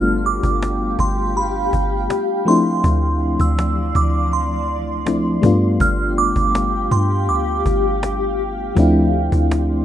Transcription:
Already playing: 808-style bass G1, fm electric piano G3 A3 B3 D4 F4, ambient pad G4 F5 G5, synth bell F6
0.24 synth bell D6, cajon slap
0.43 808-style bass G1, cajon bass
0.62 cajon slap
0.99 808-style bass G1, synth bell C6, cajon bass
1.08 cajon slap
1.17 cajon slap
1.27 cajon slap
1.35 synth bell B5, cajon slap
1.73 808-style bass G1, cajon bass
2.10 cajon slap
2.45 fm electric piano F3 A3 C4 D4, ambient pad F3 D5 C6, synth bell C6, cajon slap
2.50 fm electric piano E4
2.84 808-style bass D2, cajon bass
3.21 cajon slap
3.40 808-style bass D2, synth bell E6, cajon bass
3.59 cajon slap
3.95 808-style bass D2, synth bell D6, cajon bass
4.13 cajon slap
4.23 cajon slap
4.31 synth bell C6, cajon slap
4.69 cajon slap
5.06 fm electric piano F3 A3 C4 D4 E4, cajon slap
5.42 808-style bass G2, fm electric piano G3 A3 B3 D4, ambient pad G4 F5 G5, cajon bass
5.46 fm electric piano F4
5.80 808-style bass G1, synth bell F6, cajon bass
6.17 synth bell D6, cajon slap
6.36 808-style bass G1, cajon bass
6.55 cajon slap
6.91 808-style bass G2, synth bell C6, cajon bass
7.04 cajon slap
7.16 cajon slap
7.27 808-style bass D2, synth bell D6, cajon slap
7.66 808-style bass G1, cajon bass
8.03 cajon slap
8.39 cajon slap
8.75 808-style bass D2, fm electric piano F3 A3 C4 D4, ambient pad F3 D5 C6, cajon bass
8.80 fm electric piano E4
9.13 cajon slap
9.32 808-style bass D2, cajon bass
9.51 cajon slap

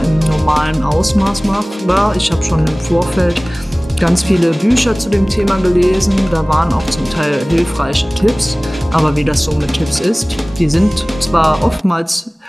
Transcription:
Already playing: detuned saw bass F1, analog synth pad D#4
0.03 tine electric piano G#3 D#4 F4 G4 C5, flugelhorn D#5, closed hi-hat
0.20 tine electric piano G#3 D#4 F4 G4 C5, flugelhorn C5, closed hi-hat
0.31 snare
0.38 tine electric piano G#3 D#4 F4 G4 C5, kick, closed hi-hat
0.48 snare
0.56 snare, closed hi-hat
0.66 cross-stick, closed hi-hat
0.74 detuned saw bass G1, flugelhorn C5, closed hi-hat
0.90 detuned saw bass F1, tine electric piano G#3 D#4 F4 G4 C5, kick, closed hi-hat
1.00 closed hi-hat
1.09 kick, closed hi-hat
1.18 cross-stick, snare
1.26 detuned saw bass D#1, snare, closed hi-hat
1.35 snare
1.43 tine electric piano G#3 D#4 F4 G4 C5, snare, closed hi-hat, open hi-hat
1.53 cross-stick, snare
1.62 flugelhorn A#4, closed hi-hat
1.71 snare
1.79 closed hi-hat
1.88 detuned saw bass A#1, snare
1.97 snare, closed hi-hat, open hi-hat
2.06 closed hi-hat
2.14 closed hi-hat
2.30 detuned saw bass A#1, analog synth pad C#3 C5, tine electric piano A#3 C#4 D#4 G#4 C5, flugelhorn G#4, kick, closed hi-hat
2.49 kick, closed hi-hat
2.59 cross-stick
2.67 snare, closed hi-hat
2.76 snare
2.84 tine electric piano A#3 C#4 D#4 G#4 C5, snare, closed hi-hat
3.01 tine electric piano A#3 C#4 D#4 G#4 C5, closed hi-hat
3.11 snare
3.19 tine electric piano A#3 C#4 D#4 G#4 C5, kick, closed hi-hat
3.29 snare
3.37 snare, closed hi-hat
3.46 cross-stick, closed hi-hat
3.54 detuned saw bass D#1, analog synth pad F3 C#4, closed hi-hat
3.71 detuned saw bass D#1, tine electric piano A#3 D#4 F4 G#4 C#5, kick, closed hi-hat
3.82 closed hi-hat
3.90 kick, closed hi-hat
3.99 cross-stick, snare
4.07 detuned saw bass C#2, snare, closed hi-hat
4.17 snare
4.24 tine electric piano A#3 D#4 F4 G#4 C#5, closed hi-hat, open hi-hat
4.34 cross-stick, snare
4.42 closed hi-hat
4.52 snare
4.60 closed hi-hat
4.68 detuned saw bass G#1, tine electric piano A#3 D#4 F4 G#4 C#5, snare
4.77 snare, closed hi-hat, open hi-hat
4.87 closed hi-hat
4.95 closed hi-hat
5.11 detuned saw bass F1, tine electric piano G#3 D#4 F4 G4 C5, analog synth pad D#4, flugelhorn C5, kick, closed hi-hat
5.30 kick, closed hi-hat
5.40 cross-stick
5.47 snare, closed hi-hat
5.57 snare
5.64 tine electric piano G#3 D#4 F4 G4 C5, flugelhorn D#5, closed hi-hat
5.82 tine electric piano G#3 D#4 F4 G4 C5, flugelhorn C5, closed hi-hat
5.93 snare
5.99 tine electric piano G#3 D#4 F4 G4 C5, kick, closed hi-hat
6.10 snare
6.18 snare, closed hi-hat
6.27 cross-stick, closed hi-hat
6.35 detuned saw bass G1, flugelhorn C5, closed hi-hat
6.51 detuned saw bass F1, tine electric piano G#3 D#4 F4 G4 C5, kick, closed hi-hat
6.62 closed hi-hat
6.70 kick, closed hi-hat
6.79 cross-stick, snare
6.87 detuned saw bass D#1, snare, closed hi-hat
6.97 snare
7.04 tine electric piano G#3 D#4 F4 G4 C5, snare, closed hi-hat, open hi-hat
7.15 cross-stick, snare
7.23 flugelhorn A#4, closed hi-hat
7.32 snare
7.40 closed hi-hat
7.49 detuned saw bass A#1, snare
7.58 snare, closed hi-hat, open hi-hat
7.67 closed hi-hat
7.75 closed hi-hat
7.92 detuned saw bass A#1, analog synth pad C#3 C5, tine electric piano A#3 C#4 D#4 G#4 C5, flugelhorn G#4, kick, closed hi-hat
8.11 kick, closed hi-hat
8.20 cross-stick
8.28 snare, closed hi-hat
8.37 snare
8.45 tine electric piano A#3 C#4 D#4 G#4 C5, snare, closed hi-hat
8.63 tine electric piano A#3 C#4 D#4 G#4 C5, closed hi-hat
8.73 snare
8.80 tine electric piano A#3 C#4 D#4 G#4 C5, kick, closed hi-hat
8.91 snare
8.99 snare, closed hi-hat
9.08 cross-stick, closed hi-hat
9.16 detuned saw bass D#1, analog synth pad F3 C#4, closed hi-hat
9.32 detuned saw bass D#1, tine electric piano A#3 D#4 F4 G#4 C#5, kick, closed hi-hat
9.43 closed hi-hat
9.51 kick, closed hi-hat
9.60 cross-stick, snare, closed hi-hat
9.69 detuned saw bass C#2, snare, closed hi-hat
9.78 snare
9.85 tine electric piano A#3 D#4 F4 G#4 C#5, closed hi-hat, open hi-hat
9.95 cross-stick, snare
10.04 closed hi-hat
10.21 kick, closed hi-hat
10.30 detuned saw bass G#1, snare, closed hi-hat
10.39 snare, closed hi-hat
10.48 closed hi-hat
10.56 detuned saw bass D#1, closed hi-hat
10.72 detuned saw bass F1, tine electric piano G#3 D#4 F4 G4 C5, analog synth pad D#4, flugelhorn C5, kick, closed hi-hat, crash
10.91 kick, closed hi-hat
11.01 cross-stick
11.09 snare, closed hi-hat
11.18 snare
11.26 tine electric piano G#3 D#4 F4 G4 C5, flugelhorn D#5, closed hi-hat
11.43 tine electric piano G#3 D#4 F4 G4 C5, closed hi-hat
11.53 snare
11.61 tine electric piano G#3 D#4 F4 G4 C5, kick, closed hi-hat
11.71 snare

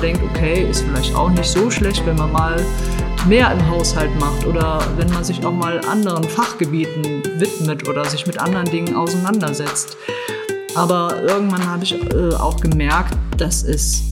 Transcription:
Already playing: 808-style bass A1, tine electric piano C3 E3 A3, nylon-string guitar A4, string section A4 C5 E5 C6
0.15 808-style bass A1, kick, closed hi-hat
0.35 808-style bass A1, brass ensemble C2 A2 E3, tine electric piano C4, nylon-string guitar B4, kick
0.55 tine electric piano A3, nylon-string guitar A4, closed hi-hat
0.76 tine electric piano C3, nylon-string guitar G4, closed hi-hat
0.96 tine electric piano A3, nylon-string guitar A4, open hi-hat
1.16 tine electric piano E3, closed hi-hat
1.36 brass ensemble C2 A2 E3, tine electric piano A3, nylon-string guitar C5, closed hi-hat
1.57 tine electric piano C3, clap, closed hi-hat
1.77 808-style bass A1, kick, closed hi-hat
1.84 closed hi-hat
1.91 closed hi-hat
1.97 brass ensemble C2 A2 E3, tine electric piano C4, nylon-string guitar B4, closed hi-hat
2.17 tine electric piano A3, nylon-string guitar A4, closed hi-hat
2.38 808-style bass F1, tine electric piano C3, nylon-string guitar F4, string section A4 C5 F5 C6, kick, closed hi-hat
2.58 tine electric piano A3, nylon-string guitar G4, open hi-hat
2.78 tine electric piano F3, closed hi-hat
2.85 closed hi-hat
2.92 closed hi-hat
2.99 808-style bass F1, brass ensemble C2 A2 F3, tine electric piano A3, nylon-string guitar A4, closed hi-hat
3.19 tine electric piano C3, clap, closed hi-hat
3.39 808-style bass F2, kick, closed hi-hat
3.60 808-style bass F1, brass ensemble C2 A2 F3, tine electric piano C4, nylon-string guitar B4, kick
3.80 tine electric piano A3, nylon-string guitar A4, closed hi-hat
4.00 tine electric piano C3, nylon-string guitar G4, closed hi-hat
4.20 tine electric piano A3, nylon-string guitar A4, open hi-hat
4.41 808-style bass G1, tine electric piano F3, closed hi-hat
4.61 808-style bass F1, brass ensemble C2 A2 F3, tine electric piano A3, nylon-string guitar G4, kick, closed hi-hat
4.81 tine electric piano C3, clap, closed hi-hat
5.01 808-style bass F1, kick, closed hi-hat
5.08 clap, closed hi-hat
5.15 closed hi-hat
5.22 tine electric piano C4
5.42 tine electric piano A3, nylon-string guitar F4
5.62 nylon-string guitar E4, closed hi-hat
5.82 nylon-string guitar G4, open hi-hat
6.03 closed hi-hat
6.10 closed hi-hat
6.16 closed hi-hat
6.23 nylon-string guitar A4, closed hi-hat
6.43 clap, closed hi-hat
6.64 closed hi-hat
6.84 nylon-string guitar B4
7.04 nylon-string guitar A4, closed hi-hat
7.24 nylon-string guitar G4, closed hi-hat
7.45 nylon-string guitar A4, open hi-hat
7.65 closed hi-hat
7.85 nylon-string guitar C5, closed hi-hat
8.05 clap, closed hi-hat
8.26 closed hi-hat
8.33 closed hi-hat
8.39 closed hi-hat
8.46 nylon-string guitar B4, closed hi-hat
8.66 nylon-string guitar A4, closed hi-hat
8.87 nylon-string guitar F4, closed hi-hat
9.07 nylon-string guitar G4, open hi-hat
9.27 closed hi-hat
9.34 closed hi-hat
9.41 closed hi-hat
9.47 nylon-string guitar A4, closed hi-hat
9.68 clap, closed hi-hat
9.88 closed hi-hat
10.08 nylon-string guitar B4
10.28 nylon-string guitar A4, closed hi-hat
10.49 nylon-string guitar G4, closed hi-hat
10.69 nylon-string guitar A4, open hi-hat
10.89 closed hi-hat
11.10 nylon-string guitar G4, closed hi-hat
11.30 clap, closed hi-hat
11.50 closed hi-hat
11.57 clap, closed hi-hat
11.64 closed hi-hat
11.91 nylon-string guitar F4
12.11 808-style bass A1, kick, closed hi-hat
12.31 open hi-hat
12.51 closed hi-hat
12.58 closed hi-hat
12.65 closed hi-hat
12.72 808-style bass A1, closed hi-hat
12.92 clap, closed hi-hat
13.12 808-style bass A1, kick, closed hi-hat
13.32 808-style bass A1, kick
13.53 closed hi-hat
13.73 closed hi-hat
13.93 open hi-hat

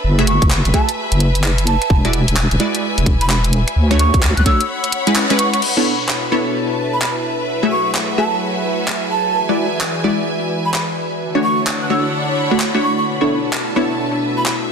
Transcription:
Already playing: string section B4 E5
0.04 wobble bass F#1
0.19 synth stab A3 F#4 G#4 E5, finger snap, closed hi-hat
0.27 flute C#6, closed hi-hat
0.42 wobble bass F#1, kick, closed hi-hat
0.51 clap
0.57 string section G#5
0.65 wobble bass F#1, closed hi-hat
0.74 synth stab A3 F#4 G#4 E5, flute A5, kick, closed hi-hat
0.89 closed hi-hat
1.12 wobble bass F#1, closed hi-hat
1.20 closed hi-hat
1.35 closed hi-hat
1.44 clap
1.58 closed hi-hat
1.67 flute A5, closed hi-hat
1.82 finger snap, closed hi-hat
1.90 wobble bass E1, kick
2.05 synth stab G#3 E4 F#4 D5, finger snap, closed hi-hat
2.13 closed hi-hat
2.28 wobble bass E1, closed hi-hat
2.37 clap
2.51 wobble bass E1, closed hi-hat
2.60 synth stab G#3 E4 F#4 D5, closed hi-hat
2.75 closed hi-hat
2.98 wobble bass E1, closed hi-hat
3.06 kick, closed hi-hat
3.21 flute B5, closed hi-hat
3.30 flute B5, clap
3.44 closed hi-hat
3.53 closed hi-hat
3.68 finger snap, closed hi-hat
3.76 wobble bass D2, string section C#5
3.91 synth stab A3 D4 F#4 C#5, finger snap, closed hi-hat
3.99 flute C#6, closed hi-hat
4.04 string section F#5
4.14 wobble bass D2, string section B5, kick, closed hi-hat
4.23 clap
4.37 wobble bass D2, flute F#6, closed hi-hat
4.46 synth stab A3 D4 F#4 C#5, flute E6, kick, closed hi-hat
4.61 closed hi-hat
4.84 closed hi-hat
4.92 closed hi-hat
5.07 synth stab G#3 C#4 E4 B4, closed hi-hat
5.16 clap
5.30 synth stab G#3 C#4 E4 B4, closed hi-hat
5.39 flute C#6, closed hi-hat
5.53 flute C#6, finger snap, closed hi-hat
5.62 analog synth pad B2 D4 E4 F#4 A4 C#5, string section B4, crash
5.77 synth stab B3 D4 E4 A4 C#5
6.09 clap
6.14 string section E5
6.32 synth stab B3 D4 E4 A4 C#5
6.44 string section A5
6.93 flute B5
7.02 flute B5, clap
7.48 analog synth pad F#3 A3 G#4, string section F#4
7.63 synth stab A3 F#4 G#4 E5
7.72 flute C#6
7.95 clap
8.18 synth stab A3 F#4 G#4 E5, flute A5
8.34 string section G#5
8.88 clap
9.11 flute A5
9.34 analog synth pad E3 F#4 B4 D5
9.49 synth stab G#3 E4 F#4 D5
9.81 clap
10.04 synth stab G#3 E4 F#4 D5
10.65 flute B5
10.74 flute B5, clap
11.20 analog synth pad D3 A3 E4 F#4 C#5, string section D4
11.32 synth stab A3 D4 F#4 C#5, string section C#5 F#5
11.44 flute C#6
11.67 clap
11.81 string section B5, flute F#6
11.90 synth stab A3 D4 F#4 C#5, flute E6
12.51 synth stab A3 D4 F#4 C#5
12.60 clap
12.74 synth stab A3 D4 F#4 C#5
12.83 flute C#6
12.98 flute C#6
13.06 analog synth pad B2 D4 F#4, string section B4
13.21 synth stab B3 D4 E4 A4 C#5, string section A5
13.47 string section E5
13.53 clap
13.76 synth stab B3 D4 E4 A4 C#5
14.37 flute B5
14.46 flute B5, clap

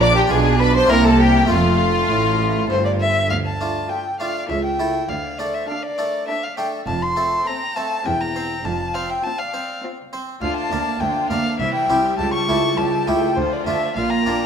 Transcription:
Already playing: double bass section A#1, cello section A#2, harpsichord A#2 D4 F4, viola section D4
0.01 violin D5, violin section D5 D6
0.15 violin G4, violin section G4 G5
0.27 double bass section B1, harpsichord B2 D4 F4, cello section B2, viola section D4, violin G#4, violin section G#4 G#5
0.60 violin B4, violin section B4 B5
0.75 violin C5, violin section C5 C6
0.86 double bass section C2, harpsichord A#3 C4 E4, violin A#4
0.90 harpsichord C3, cello section C3, viola section A#3, violin section A#4 A#5
1.04 violin A4, violin section A4 A5
1.19 violin G4, violin section G4 G5
1.46 double bass section F1, harpsichord A3 C4 F4, viola section A3, violin F4
1.50 harpsichord F2, cello section F2, violin section F4 F5
2.10 double bass section A1, harpsichord A2, cello section A2
2.70 double bass section G1, harpsichord G2, cello section G2, violin section A4, violin C5
2.85 violin section A#4, violin D5
3.00 violin section C5, violin E5
3.30 double bass section D2, cello section D2, harpsichord D2, violin section D5, violin F5
3.45 violin section F5, violin A5
3.61 harpsichord A3 D4 F4
3.90 viola section F4, violin section A4 E5, violin G5
4.19 harpsichord A3 D4 F4, violin section D5, violin F5
4.49 cello section C#2, double bass section C#2, harpsichord C#2, viola section E4, violin section A4 C#5, violin E5
4.64 violin section E5, violin G5
4.79 harpsichord A3 E4 A4
5.08 double bass section D2, harpsichord D2, cello section D2, violin section D5, violin F5
5.38 harpsichord A3 D4 A4, violin section A#4, violin D5
5.54 violin section C5, violin E5
5.68 viola section D4, violin section A4 D5, violin F5
5.83 violin section A#4, violin D5
5.98 harpsichord A3 D4 A4
6.28 viola section D4, violin section A4 C5, violin E5
6.43 violin section D5, violin F5
6.57 harpsichord A3 D4 A4, violin section E5, violin G5
6.86 double bass section F1, cello section F2, harpsichord F2, violin section F5, violin A5
7.01 violin section A5, violin C6
7.17 harpsichord A3 C4 A4
7.46 viola section C4, violin section A4 G5, violin A#5
7.76 harpsichord A3 C4 A4, violin section F5, violin A5
8.06 double bass section E1, harpsichord E2, cello section E2, viola section C4, violin section G4 E5, violin G5
8.20 violin section G5, violin A#5
8.36 harpsichord C4 C5
8.65 double bass section F1, cello section F2, harpsichord F2, violin section F5, violin A5
8.94 harpsichord C4 C5, violin section D5, violin F5
9.09 violin section E5, violin G5
9.23 viola section C4, violin section F4 F5, violin A5
9.38 violin section D5, violin F5
9.54 harpsichord C4 C5
9.83 viola section C4, violin section F4
10.13 harpsichord C4 C5
10.41 harpsichord D2, cello section D2, double bass section D2, viola section D4, violin section F4 D5, violin F5
10.56 violin section F5, violin A5
10.71 double bass section D2, cello section D2, harpsichord D2 D4 A#4, viola section A#3, violin section D4
11.00 double bass section D2, cello section D2, harpsichord D2, viola section D4, violin section F4 E5, violin G5
11.29 cello section D2, double bass section D2, harpsichord D2 D4 A#4, viola section A#3, violin section D4 D5, violin F5
11.59 cello section C2, double bass section C2, harpsichord C2, viola section E3, violin section E4 C5, violin E5
11.74 violin section E5, violin G5
11.89 cello section C2, double bass section C2, harpsichord C2 C4 E4 G4, viola section G3, violin section G4
12.18 double bass section C#2, cello section C#2, harpsichord C#2, viola section G3, violin section G4 E5, violin A5
12.33 violin section A5, violin C#6
12.48 double bass section C#2, cello section C#2, harpsichord C#2 A3 E4 G4, viola section A3, violin section A4
12.77 cello section C#2, double bass section C#2, harpsichord C#2, viola section G3, violin section G4 E5, violin A5
13.07 double bass section C#2, cello section C#2, harpsichord C#2 A3 E4 G4, viola section A3, violin section A4 E5, violin G5
13.36 double bass section D2, cello section D2, harpsichord D2, viola section F3, violin section F4 A4, violin C5
13.52 violin section A#4, violin D5
13.66 double bass section D2, harpsichord D2 A3 D4 F4, cello section D2, viola section A3, violin section D4 C5, violin E5
13.96 double bass section A#1, cello section A#2, harpsichord A#2, viola section A#3, violin section F4 D5, violin F5
14.10 violin section G5, violin A#5
14.25 double bass section A#1, cello section A#2, harpsichord A#2 A#3 D4 F4, viola section D4, violin section A#4

